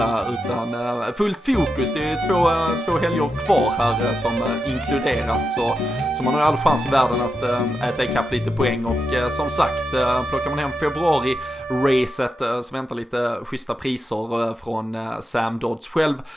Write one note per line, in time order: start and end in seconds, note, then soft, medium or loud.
0.00 0.17 G5 loud
0.00 0.21 G5 medium
0.21 0.48 G2 loud
0.21 0.26 F#5 medium
0.21 0.30 F#5 medium
0.21 0.34 G5 medium
0.31 0.43 F#5 medium
0.42 0.54 C4 medium
0.42 0.54 D#4 medium
0.42 0.55 G4 medium
0.42 1.28 D5 medium
0.42 1.29 D5 medium
1.54 1.81 D2 loud
1.54 1.75 D5 medium
1.54 1.68 D5 loud
1.66 1.77 C5 medium
1.76 1.89 A3 medium
1.76 1.89 D4 medium
1.76 1.89 F#4 medium
1.76 2.00 D5 medium
1.76 1.99 D5 medium
1.99 2.44 A1 loud
1.99 2.41 F#5 loud
1.99 2.46 F#5 medium
2.22 2.33 A3 medium
2.22 2.34 D4 medium
2.22 2.34 F#4 medium
2.43 2.71 D#2 loud
2.43 2.67 G5 loud
2.43 2.56 G5 loud
2.56 2.71 D#5 medium
2.67 2.78 A#3 medium
2.67 2.78 D#4 medium
2.67 2.78 G4 medium
2.67 2.90 D5 medium
2.67 2.93 D5 medium
2.88 3.34 A#1 loud
2.88 3.20 C5 medium
2.88 3.24 C5 loud
3.12 3.23 A#3 medium
3.12 3.23 D#4 medium
3.12 3.23 G4 medium
3.34 3.61 D2 loud
3.34 3.45 D5 loud
3.34 3.47 D5 loud
3.45 3.76 F#5 medium
3.45 3.59 F#5 loud
3.56 3.68 A3 medium
3.56 3.68 D4 medium
3.56 3.68 F#4 medium
3.56 3.82 G5 loud
3.77 4.22 A1 loud
3.77 3.90 A5 medium
3.77 3.90 A5 loud
3.89 4.21 G5 loud
3.89 4.01 G5 loud
4.00 4.11 A3 medium
4.00 4.11 D4 medium
4.00 4.12 F#4 medium
4.00 4.22 D#5 loud
4.22 4.49 G1 loud
4.22 4.32 D5 medium
4.22 4.39 D5 loud
4.34 4.44 C5 medium
4.34 4.47 C5 loud
4.34 4.36 D5 medium
4.44 4.56 A#3 medium
4.44 4.56 D4 medium
4.44 4.56 G4 medium
4.44 4.68 D5 medium
4.44 4.70 D5 loud
4.67 4.94 D2 loud
4.67 4.91 F#5 medium
4.67 5.12 F#5 loud
4.87 5.00 A#3 medium
4.87 5.00 D4 medium
4.87 5.00 G4 medium
4.87 5.11 D#5 medium
5.11 5.38 D2 loud
5.11 5.24 D5 medium
5.11 5.22 D5 loud
5.20 5.33 F#5 medium
5.20 5.36 F#5 loud
5.31 5.45 A3 medium
5.31 5.45 D4 medium
5.31 5.45 F#4 medium
5.31 5.56 G5 medium
5.31 5.59 G5 loud
5.55 6.00 A1 medium
5.55 5.67 A5 medium
5.55 5.69 A5 loud
5.68 5.78 G5 medium
5.68 5.78 G5 loud
5.78 5.90 A3 medium
5.78 5.90 D4 medium
5.78 5.90 F#4 medium
5.78 5.99 D#5 medium
5.78 6.01 D#5 medium
5.99 6.27 D#2 loud
5.99 6.22 G5 loud
5.99 6.24 G5 medium
6.22 6.34 A#3 medium
6.22 6.34 D#4 medium
6.22 6.34 G4 medium
6.22 6.43 F#5 medium
6.22 6.47 F#5 loud
6.43 6.88 A#1 medium
6.43 6.67 G5 medium
6.43 6.69 G5 medium
6.65 6.79 A#3 medium
6.65 6.79 D#4 medium
6.65 6.89 A5 medium
6.65 6.90 A5 medium
6.69 6.79 A#4 medium
6.88 7.16 D2 loud
6.88 7.10 D5 medium
6.88 7.02 D5 medium
7.01 7.12 C5 medium
7.12 7.23 A3 medium
7.12 7.24 D4 medium
7.12 7.24 F#4 medium
7.12 7.33 D5 medium
7.12 7.22 D5 loud
7.23 7.34 C5 medium
7.34 7.82 A1 medium
7.34 7.67 D5 medium
7.34 7.42 D5 medium
7.42 7.49 D#5 medium
7.47 7.70 D5 medium
7.59 7.70 A3 medium
7.59 7.70 D4 medium
7.59 7.70 F#4 medium
7.70 7.76 D#5 medium
7.70 7.85 D#5 medium
7.77 7.81 D#5 medium
7.82 8.12 D2 loud
7.82 7.91 D5 medium
7.82 7.96 D5 medium
7.89 7.97 C5 medium
7.95 8.32 D5 medium
7.95 8.30 D5 medium
8.08 8.20 A3 medium
8.08 8.20 D4 medium
8.08 8.20 F#4 medium
8.32 8.66 A1 loud
8.59 8.73 A3 medium
8.59 8.73 D4 medium
8.59 8.74 F#4 medium
8.86 11.97 D2 loud
8.86 11.95 A3 medium
8.86 11.98 D4 medium
8.86 11.98 D5 medium
8.86 8.97 D5 loud
8.90 11.99 F#4 medium
8.97 9.06 D#5 medium
9.07 12.00 D5 loud